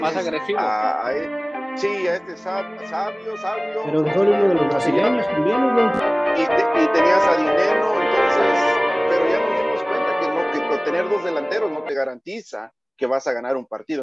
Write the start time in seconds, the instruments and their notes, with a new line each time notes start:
Already playing: harp D3 A#3 F4 A#4
0.08 double bass section G2, harp G2, cello section A#3
0.25 harp G3
0.33 cello section C4
0.42 harp G4
0.56 harp G3, cello section A#3, viola section G4, violin section D5 G5
0.74 harp D5
0.81 cello section C4
0.90 harp G3
1.06 double bass section D#2, harp D#3, cello section D4
1.23 harp C4
1.40 harp G4
1.54 cello section C4, harp C4, viola section G4, violin section C5 G5
1.72 harp C5
1.88 harp C4
2.05 double bass section F2, harp F3, cello section A3
2.23 harp F4
2.40 harp C5
2.55 harp F4, viola section C5, violin section D5 F5
2.73 harp C5
2.82 violin section D#5
2.90 harp F4
3.07 double bass section C2, harp C4, violin section D5
3.24 harp F4
3.31 violin section D#5
3.40 harp C5
3.56 bassoon D3, harp F4, viola section C5, violin section F5
3.74 harp C5
3.81 bassoon D#3, violin section A5
3.90 harp F4
4.06 double bass section A#1, tuba A#1, cello section A#2, harp A#2, bassoon F3, viola section D4, violin section A#4 D5 F5
4.24 harp F3
4.31 double bass section A#1, tuba A#1, cello section A#2, bassoon C4, violin section A#4 D5 F5
4.40 harp D4
4.56 tuba A#1, double bass section A#1, cello section A#2, bassoon A#3, harp F4, violin section A#4 D5 F5
4.72 harp A#4
4.80 tuba A#1, double bass section A#1, cello section A#2, violin section A#4 D5 F5
4.89 bassoon G3, harp D4
5.04 double bass section A#1, tuba A#1, cello section A#2, harp A#2, viola section G4, violin section B4 D5 F5
5.20 harp F3
5.28 double bass section A#1, tuba A#1, cello section A#2, violin section B4 D5 F5
5.36 harp D4
5.52 double bass section A#1, tuba A#1, cello section A#2, bassoon B3, harp F4, violin section B4 D5 F5
5.77 double bass section A#1, tuba A#1, cello section A#2, violin section B4 D5 F5
5.85 harp D4
5.89 bassoon C4
6.01 double bass section A#1, tuba A#1, cello section A#2, harp A#2, bassoon D4, viola section F4, violin section G4 C5 D#5
6.17 harp G3
6.25 tuba A#1, double bass section A#1, cello section A#2, violin section G4 C5 D#5
6.33 harp C4
6.38 bassoon C4
6.49 double bass section A#1, tuba A#1, cello section A#2, bassoon A#3, harp D#4, viola section D#4, violin section G4 C5 D#5
6.65 harp C5
6.73 double bass section A#1, tuba A#1, cello section A#2, bassoon A3, violin section G4 C5 D#5
6.81 harp C4
6.97 tuba A#1, double bass section A#1, cello section A#2, harp A#2, bassoon G3, violin section G4 C5 D#5
7.13 harp G3
7.21 double bass section A#1, tuba A#1, cello section A#2, violin section G4 C5 D#5
7.30 bassoon F3, harp C4
7.45 double bass section A#1, tuba A#1, cello section A#2, bassoon D3, harp D#4, violin section G4 C5 D#5
7.62 harp C5
7.69 tuba A#1, double bass section A#1, cello section A#2, bassoon D#3, violin section G4 C5 D#5
7.78 harp C4
7.93 cello section D2, tuba D2, double bass section D2, harp D3, bassoon F3, viola section D4, violin section F4 A#4 D5
8.09 harp A#3
8.17 bassoon C4
8.25 harp D4
8.41 bassoon A#3, violin section F4 A#4 D5, harp F4
8.73 bassoon G3, harp D4
8.89 tuba D#2, double bass section D#2, cello section D#2, harp D#3, bassoon F#3, viola section A#3, violin section D#4 A#4 C5
9.05 harp A#3
9.22 bassoon A3, harp C4
9.37 bassoon G3, viola section C4, harp D#4
9.54 harp A#4
9.70 harp C4
9.75 bassoon F#3
9.86 tuba F1, double bass section F1, cello section F2, harp F3, bassoon F#3, violin section D4 A#4 D5, viola section D4
10.03 harp A#3
10.20 harp D4
10.36 cello section F2, bassoon F3, violin section D4 A#4 D5, harp A#4
10.61 cello section A#2
10.70 harp A#3
10.86 cello section A2, harp F3, violin section F4 A4 C5
11.03 harp C4
11.20 cello section F2, harp F4
11.36 bassoon D3, harp A4
11.53 harp C5
11.61 bassoon D#3
11.70 harp F4
11.85 tuba A#1, double bass section A#1, cello section A#2, bassoon F3, violin section A#4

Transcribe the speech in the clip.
Más agresivo. E, sí, a este Sabio, Salvio. Pero dejó uno de los brasileños también, Hugo. Y, y, tenías a Dineno, entonces, pero ya nos dimos cuenta que no, que tener dos delanteros no te garantiza que vas a ganar un partido.